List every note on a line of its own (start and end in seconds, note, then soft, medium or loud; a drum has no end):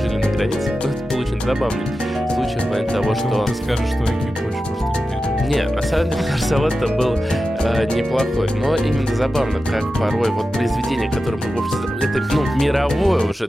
0.00 0.14 G#3 medium
0.00 0.15 C4 medium
0.00 0.15 D#4 medium
0.00 0.15 F4 medium
0.08 0.49 G#1 medium
0.08 0.23 A#4 medium
0.08 0.22 C#5 medium
0.08 high bongo soft
0.08 high conga soft
0.08 maracas soft
0.22 0.43 G#3 medium
0.22 0.43 C4 medium
0.22 0.44 D#4 medium
0.22 0.44 F4 medium
0.22 0.30 G#4 medium
0.22 0.30 C5 medium
0.22 high bongo medium
0.22 high conga soft
0.22 low conga medium
0.22 claves medium
0.22 maracas medium
0.37 0.52 F#4 medium
0.37 0.54 A#4 medium
0.37 high bongo soft
0.37 high conga soft
0.37 low conga medium
0.37 maracas soft
0.51 1.20 F1 medium
0.51 0.73 G#3 medium
0.51 0.73 C4 medium
0.51 0.73 D#4 medium
0.51 0.74 F4 medium
0.51 0.67 G#4 medium
0.51 0.67 C#5 medium
0.51 high bongo medium
0.51 low bongo medium
0.51 maracas medium
0.66 1.09 B4 medium
0.66 1.09 D#5 medium
0.66 high bongo soft
0.66 high conga medium
0.66 claves medium
0.66 maracas soft
0.81 1.02 G#3 medium
0.81 1.03 B3 medium
0.81 1.03 D#4 medium
0.81 1.03 F4 medium
0.81 high bongo medium
0.81 maracas medium
0.96 high conga soft
0.96 maracas soft
1.10 1.32 G#3 medium
1.10 1.32 B3 medium
1.10 1.33 D#4 medium
1.10 1.33 G#4 medium
1.10 high bongo soft
1.10 high conga medium
1.10 claves medium
1.10 maracas medium
1.25 1.67 A#1 medium
1.25 high bongo soft
1.25 high conga soft
1.25 maracas soft
1.40 1.62 G#3 medium
1.40 1.62 C4 medium
1.40 1.62 D4 medium
1.40 1.62 F4 medium
1.40 high bongo medium
1.40 high conga soft
1.40 maracas medium
1.55 high bongo soft
1.55 high conga soft
1.55 claves medium
1.55 maracas soft
1.70 2.38 D#2 medium
1.70 1.91 G#3 medium
1.70 1.92 C4 medium
1.70 1.92 D4 medium
1.70 1.92 F4 medium
1.70 high bongo medium
1.70 low bongo medium
1.70 high conga soft
1.70 maracas medium
1.86 high conga medium
1.86 maracas soft
1.99 2.20 A#3 medium
1.99 2.21 C#4 medium
1.99 2.21 F4 medium
1.99 2.21 F#4 medium
1.99 high bongo medium
1.99 high conga soft
1.99 claves medium
1.99 maracas medium
2.15 2.42 D#5 medium
2.15 2.42 F#5 loud
2.15 high conga soft
2.15 maracas soft
2.29 2.50 A#3 medium
2.29 2.50 C#4 medium
2.29 2.50 F4 medium
2.29 2.50 F#4 medium
2.29 high bongo medium
2.29 high conga medium
2.29 maracas medium
2.43 2.85 A#1 medium
2.43 2.50 C#5 medium
2.43 2.50 F5 medium
2.43 high bongo soft
2.43 high conga soft
2.43 maracas soft
2.57 2.79 A#3 medium
2.57 2.80 C#4 medium
2.57 2.80 F4 medium
2.57 2.80 F#4 medium
2.57 2.71 A#4 medium
2.57 2.74 D#5 medium
2.57 high bongo medium
2.57 high conga soft
2.57 low conga medium
2.57 claves medium
2.57 maracas medium
2.72 2.86 A#4 medium
2.72 2.88 C#5 medium
2.72 high bongo soft
2.72 high conga soft
2.72 maracas soft
2.87 3.56 G1 medium
2.87 3.08 A#3 medium
2.87 3.09 C#4 medium
2.87 3.09 F4 medium
2.87 3.09 F#4 medium
2.87 3.02 C#5 medium
2.87 3.02 F5 medium
2.87 high bongo medium
2.87 low bongo medium
2.87 high conga soft
2.87 maracas medium
3.02 3.44 D5 medium
3.02 3.44 G5 medium
3.02 high bongo soft
3.02 high conga medium
3.02 claves medium
3.02 maracas soft
3.16 3.38 A#3 medium
3.16 3.38 D4 medium
3.16 3.38 F4 medium
3.16 3.38 A4 medium
3.16 high bongo medium
3.16 high conga soft
3.16 maracas medium
3.32 high conga soft
3.32 maracas soft
3.47 3.68 A#3 medium
3.47 3.68 D4 medium
3.47 3.68 F4 medium
3.47 3.68 A4 medium
3.47 high bongo soft
3.47 high conga loud
3.47 claves medium
3.47 maracas medium
3.62 4.03 C2 medium
3.62 3.76 D5 medium
3.62 high bongo soft
3.62 high conga soft
3.62 maracas soft
3.77 3.98 A#3 medium
3.77 3.98 D4 medium
3.77 3.98 E4 medium
3.77 3.98 A4 medium
3.77 3.91 E5 medium
3.77 high bongo medium
3.77 high conga soft
3.77 maracas medium
3.91 4.06 G5 medium
3.91 high bongo soft
3.91 high conga soft
3.91 claves medium
3.91 maracas soft
4.06 4.74 F2 medium
4.06 4.27 A#3 medium
4.06 4.27 D4 medium
4.06 4.27 E4 medium
4.06 4.27 A4 medium
4.06 4.34 A5 medium
4.06 high bongo medium
4.06 low bongo medium
4.06 high conga soft
4.06 maracas medium
4.21 high conga medium
4.21 maracas soft
4.35 4.56 A3 medium
4.35 4.57 B3 medium
4.35 4.57 E4 medium
4.35 4.57 G4 loud
4.35 high bongo medium
4.35 high conga soft
4.35 claves medium
4.35 maracas medium
4.51 4.79 G5 medium
4.51 4.83 B5 loud
4.51 high conga soft
4.51 maracas soft
4.65 4.86 A3 medium
4.65 4.86 B3 medium
4.65 4.86 E4 medium
4.65 4.86 G4 medium
4.65 high bongo soft
4.65 high conga medium
4.65 maracas medium
4.79 5.21 C2 medium
4.79 5.08 F5 medium
4.79 5.11 A5 medium
4.79 high bongo soft
4.79 high conga soft
4.79 maracas soft
4.94 5.15 A3 medium
4.94 5.15 B3 medium
4.94 5.15 E4 medium
4.94 5.16 G4 medium
4.94 high bongo medium
4.94 high conga soft
4.94 low conga medium
4.94 claves medium
4.94 maracas medium
5.09 5.38 E5 medium
5.09 5.38 G5 loud
5.09 high bongo soft
5.09 high conga soft
5.09 maracas soft
5.23 5.92 B1 medium
5.23 5.44 A3 medium
5.23 5.44 B3 medium
5.23 5.45 E4 medium
5.23 5.45 G4 medium
5.23 high bongo medium
5.23 low bongo medium
5.23 high conga soft
5.23 maracas medium
5.38 5.52 D5 medium
5.38 5.53 F5 medium
5.38 high bongo soft
5.38 high conga medium
5.38 claves medium
5.38 maracas soft
5.52 5.74 A3 medium
5.52 5.74 C#4 medium
5.52 5.74 D4 medium
5.52 5.74 E4 medium
5.52 5.95 B4 medium
5.52 5.94 D5 medium
5.52 high bongo medium
5.52 high conga soft
5.52 maracas medium
5.68 high conga soft
5.68 maracas soft
5.82 6.03 A3 medium
5.82 6.03 C#4 medium
5.82 6.04 D4 medium
5.82 6.04 E4 medium
5.82 high bongo medium
5.82 high conga medium
5.82 claves medium
5.82 maracas medium
5.97 6.38 E2 medium
5.97 6.26 B4 medium
5.97 6.26 E5 medium
5.97 high bongo soft
5.97 high conga soft
5.97 maracas soft
6.11 6.33 G#3 medium
6.11 6.33 B3 medium
6.11 6.33 D4 medium
6.11 6.33 F#4 medium
6.11 high bongo medium
6.11 high conga soft
6.11 maracas medium
6.27 high conga soft
6.27 claves medium
6.27 maracas soft
6.41 7.10 A1 medium
6.41 6.62 G#3 medium
6.41 6.62 B3 medium
6.41 6.62 D4 medium
6.41 6.63 F#4 loud
6.41 high bongo medium
6.41 low bongo medium
6.41 high conga soft
6.41 maracas medium
6.56 high conga medium
6.56 maracas soft
6.70 6.91 G#3 medium
6.70 6.92 B3 medium
6.70 6.92 C#4 medium
6.70 6.92 E4 medium
6.70 high bongo medium
6.70 high conga soft
6.70 claves medium
6.70 maracas medium
6.86 7.14 A4 medium
6.86 7.17 D#5 loud
6.86 high conga soft
6.86 maracas soft
7.00 7.21 G#3 medium
7.00 7.21 B3 medium
7.00 7.21 C#4 medium
7.00 7.22 D#4 medium
7.00 high bongo medium
7.00 high conga medium
7.00 maracas medium
7.16 7.57 E2 medium
7.16 7.31 A4 medium
7.16 7.30 C#5 medium
7.16 high bongo soft
7.16 high conga soft
7.16 maracas soft
7.30 7.51 G#3 medium
7.30 7.51 B3 medium
7.30 7.51 C#4 medium
7.30 7.51 E4 loud
7.30 7.59 C#5 medium
7.30 7.61 E5 loud
7.30 high bongo medium
7.30 high conga soft
7.30 low conga medium
7.30 claves medium
7.30 maracas medium
7.45 high bongo soft
7.45 high conga soft
7.45 maracas soft
7.59 8.28 D#2 medium
7.59 7.80 G#3 medium
7.59 7.80 B3 medium
7.59 7.80 C#4 medium
7.59 7.81 E4 medium
7.59 7.88 A4 medium
7.59 7.89 D#5 medium
7.59 high bongo medium
7.59 low bongo medium
7.59 high conga soft
7.59 maracas medium
7.75 high bongo soft
7.75 high conga medium
7.75 claves medium
7.75 maracas soft
7.89 8.10 F#3 medium
7.89 8.10 A#3 medium
7.89 8.10 C#4 medium
7.89 8.10 F4 medium
7.89 8.18 A#4 medium
7.89 8.21 C#5 medium
7.89 high bongo medium
7.89 high conga soft
7.89 maracas medium
8.04 high conga soft
8.04 maracas soft
8.18 8.39 F#3 medium
8.18 8.39 A#3 medium
8.18 8.40 C#4 medium
8.18 8.40 F4 medium
8.18 8.27 F#4 medium
8.18 high bongo medium
8.18 high conga medium
8.18 claves medium
8.18 maracas medium
8.22 8.28 A#4 medium
8.33 8.74 G#1 medium
8.33 8.89 G#4 medium
8.33 8.89 C5 medium
8.33 high bongo soft
8.33 high conga soft
8.33 maracas soft
8.48 8.68 F#3 medium
8.48 8.69 A#3 medium
8.48 8.69 C4 medium
8.48 8.69 F4 medium
8.48 high bongo medium
8.48 high conga soft
8.48 maracas medium
8.63 high bongo soft
8.63 high conga soft
8.63 claves medium
8.63 maracas soft
8.77 9.46 G#1 medium
8.77 8.98 F#3 medium
8.77 8.98 A#3 medium
8.77 8.98 C4 medium
8.77 8.99 F4 medium
8.77 high bongo medium
8.77 low bongo medium
8.77 high conga soft
8.77 maracas medium
8.92 high conga medium
8.92 maracas soft
9.07 9.28 A#3 medium
9.07 9.28 C4 medium
9.07 9.28 D#4 medium
9.07 9.29 G4 medium
9.07 high bongo medium
9.07 claves medium
9.07 maracas medium
9.21 high conga soft
9.21 maracas soft
9.35 9.57 A#3 medium
9.35 9.57 C4 medium
9.35 9.57 D#4 medium
9.35 9.57 G4 medium
9.35 high bongo soft
9.35 high conga medium
9.35 maracas medium
9.50 9.92 D#2 medium
9.50 maracas soft
9.65 9.86 A#3 medium
9.65 9.86 C4 medium
9.65 9.87 D#4 medium
9.65 9.87 G#4 medium
9.65 high bongo medium
9.65 high conga soft
9.65 low conga medium
9.65 claves medium
9.65 maracas medium
9.80 9.95 C#6 medium
9.80 high conga soft
9.80 low conga medium
9.80 maracas soft
9.94 10.63 G2 medium
9.94 10.15 A#3 medium
9.94 10.16 C4 medium
9.94 10.16 D#4 medium
9.94 10.16 G4 medium
9.94 10.10 A#5 medium
9.94 high bongo medium
9.94 low bongo medium
9.94 high conga medium
9.94 maracas medium
10.10 10.25 G#5 medium
10.10 high conga medium
10.10 claves medium
10.10 maracas soft
10.24 10.45 A#3 medium
10.24 10.46 D4 medium
10.24 10.46 F4 medium
10.24 10.46 A4 medium
10.24 10.40 A5 medium
10.24 high bongo medium
10.24 high conga soft
10.24 maracas medium
10.39 10.55 D5 medium
10.39 high conga soft
10.39 maracas soft
10.53 10.74 A#3 medium
10.53 10.74 D4 medium
10.53 10.75 F4 medium
10.53 10.75 A4 medium
10.53 10.69 F5 medium
10.53 high bongo medium
10.53 high conga medium
10.53 claves medium
10.53 maracas medium
10.69 11.10 C2 medium
10.69 10.84 A5 medium
10.69 high bongo soft
10.69 maracas soft
10.82 11.04 A#3 medium
10.82 11.04 C4 medium
10.82 11.04 E4 medium
10.82 11.05 G4 medium
10.82 10.99 A#5 medium
10.82 high bongo medium
10.82 high conga soft
10.82 maracas medium
10.98 11.08 G5 medium
10.98 high bongo soft
10.98 high conga soft
10.98 claves medium
10.98 maracas soft
11.11 11.81 F2 medium
11.11 11.33 A#3 medium
11.11 11.33 C4 medium
11.11 11.33 E4 medium
11.11 11.33 G4 loud
11.11 high bongo medium
11.11 low bongo medium
11.11 high conga medium
11.11 maracas medium
11.27 high bongo soft
11.27 high conga medium
11.27 maracas soft
11.41 11.63 G#3 medium
11.41 11.63 C4 medium
11.41 11.63 D#4 medium
11.41 11.63 G4 medium
11.41 high bongo medium
11.41 high conga soft
11.41 claves medium
11.41 maracas medium
11.57 11.72 C6 medium
11.57 high conga soft
11.57 maracas soft
11.71 11.92 G#3 medium
11.71 11.93 C4 medium
11.71 11.93 D#4 medium
11.71 11.93 G4 medium
11.71 11.86 D#6 medium
11.71 high bongo medium
11.71 high conga medium
11.71 maracas medium
11.86 12.28 G#2 medium
11.86 12.01 G6 medium
11.86 maracas soft
12.01 12.22 G#3 medium
12.01 12.22 C4 medium
12.01 12.23 D#4 medium
12.01 12.23 G4 medium
12.01 12.16 G#6 loud
12.01 high bongo medium
12.01 high conga soft
12.01 low conga medium
12.01 claves medium
12.01 maracas medium
12.15 12.30 F6 loud
12.15 high conga soft
12.15 maracas soft
12.30 13.00 C#2 medium
12.30 12.51 G#3 medium
12.30 12.51 C4 medium
12.30 12.52 D#4 medium
12.30 12.52 G4 medium
12.30 12.46 C6 medium
12.30 high bongo medium
12.30 low bongo medium
12.30 high conga medium
12.30 maracas medium
12.45 13.16 A5 medium
12.45 high conga medium
12.45 claves medium
12.45 maracas soft
12.60 12.81 A3 medium
12.60 12.82 B3 medium
12.60 12.82 E4 medium
12.60 12.82 F4 medium
12.60 high bongo medium
12.60 high conga soft
12.60 maracas medium
12.75 high conga soft
12.75 maracas soft
12.89 13.10 A3 medium
12.89 13.11 B3 medium
12.89 13.11 E4 medium
12.89 13.11 F4 medium
12.89 high bongo medium
12.89 high conga medium
12.89 claves medium
12.89 maracas medium
13.04 13.32 F2 medium
13.04 high bongo soft
13.04 maracas soft
13.19 13.32 A3 medium
13.19 13.32 B3 medium
13.19 13.32 E4 medium
13.19 13.32 G4 medium
13.19 high bongo medium
13.19 high conga soft
13.19 maracas medium